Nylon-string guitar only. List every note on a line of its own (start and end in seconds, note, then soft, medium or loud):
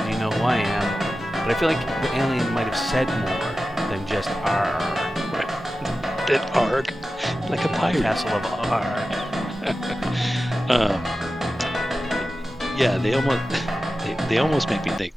0.00 0.28 A2 medium
0.00 0.43 G3 soft
0.00 0.43 C#4 medium
0.00 0.43 E4 medium
0.32 0.97 E3 medium
0.51 0.79 G3 medium
0.51 0.79 C#4 medium
0.51 0.79 E4 medium
0.82 0.94 G3 medium
0.82 0.95 C#4 medium
0.82 0.95 E4 medium
1.01 1.67 A2 medium
1.01 1.21 G3 medium
1.01 1.21 C#4 medium
1.01 1.22 E4 medium
1.34 1.81 G3 medium
1.34 1.81 C#4 medium
1.34 1.81 E4 medium
1.70 2.36 E3 medium
1.88 2.17 G3 medium
1.88 2.17 C#4 medium
1.88 2.17 E4 medium
2.19 2.67 F#3 medium
2.19 2.67 A3 medium
2.19 2.67 C#4 medium
2.39 3.05 D3 medium
2.88 3.19 F#3 medium
2.88 3.19 A3 medium
2.88 3.19 C#4 medium
3.08 3.74 A2 medium
3.27 3.73 F#3 medium
3.27 3.73 A3 medium
3.27 3.73 C#4 medium
3.77 4.43 D3 medium
3.77 4.10 F#3 medium
3.77 4.10 A3 medium
3.77 4.10 C#4 medium
4.27 4.74 F#3 medium
4.27 4.75 A3 medium
4.27 4.75 C#4 medium
4.47 5.12 A2 medium
4.80 5.01 F#3 medium
4.80 5.01 A3 medium
4.80 5.01 C#4 medium
5.16 5.82 D3 medium
5.16 5.45 F#3 medium
5.16 5.45 A3 soft
5.16 5.45 C#4 medium
5.49 5.96 F#3 soft
5.49 5.97 A3 soft
5.85 6.51 A2 soft
6.04 6.32 F#3 medium
6.04 6.32 A3 medium
6.04 6.33 C#4 medium
6.35 6.48 F#3 medium
6.35 6.48 A3 medium
6.35 6.48 C#4 medium
6.54 7.21 D3 medium
6.54 6.84 F#3 soft
6.54 6.84 A3 soft
6.54 6.84 C#4 medium
6.88 7.35 F#3 soft
6.88 7.35 A3 soft
6.88 7.36 C#4 medium
7.24 7.90 A2 medium
7.42 7.71 F#3 medium
7.42 7.71 A3 medium
7.42 7.71 C#4 medium
7.73 8.21 G3 medium
7.73 8.21 B3 medium
7.93 8.59 D3 medium
8.26 8.74 G3 soft
8.26 8.74 B3 soft
8.26 8.74 F#4 soft
8.63 9.29 D3 medium
8.81 9.10 G3 medium
8.81 9.10 B3 medium
8.81 9.10 F#4 medium
9.12 9.25 G3 medium
9.12 9.26 B3 medium
9.12 9.26 F#4 medium
9.32 9.98 D3 soft
9.32 9.53 G3 medium
9.32 9.53 B3 soft
9.32 9.53 F#4 medium
9.65 10.13 G3 soft
9.65 10.13 B3 soft
9.65 10.13 F#4 medium
10.02 10.68 D3 medium
10.20 10.49 G3 medium
10.20 10.49 B3 medium
10.20 10.49 F#4 medium
10.51 10.99 B3 medium
10.51 10.99 D4 medium
10.51 11.00 G#4 medium
10.71 11.37 E3 medium
11.20 11.51 B3 soft
11.20 11.51 D4 soft
11.20 11.51 G#4 medium
11.41 12.07 B2 medium
11.59 11.88 B3 medium
11.59 11.88 D4 medium
11.59 11.88 G#4 medium
11.90 12.03 B3 medium
11.90 12.04 D4 medium
11.90 12.04 G#4 medium
12.10 12.76 E3 medium
12.10 12.43 B3 medium
12.10 12.43 D4 medium
12.10 12.43 G#4 medium
12.60 12.90 B3 medium
12.60 12.91 D4 medium
12.60 12.91 G#4 medium
12.80 13.46 B2 medium
12.98 13.44 B3 medium
12.98 13.45 D4 medium
12.98 13.45 G#4 medium
13.50 14.16 A2 medium
13.50 13.79 G3 medium
13.50 13.79 C#4 medium
13.50 13.79 E4 medium
13.83 14.16 G3 soft
13.83 14.16 C#4 soft
13.83 14.16 E4 medium
14.19 14.85 E3 medium
14.38 14.66 G3 medium
14.38 14.67 C#4 medium
14.38 14.67 E4 medium
14.69 14.82 G3 medium
14.69 14.82 C#4 medium
14.69 14.82 E4 medium
14.88 14.98 A2 soft
14.88 14.98 G3 soft
14.88 14.98 C#4 medium
14.88 14.98 E4 medium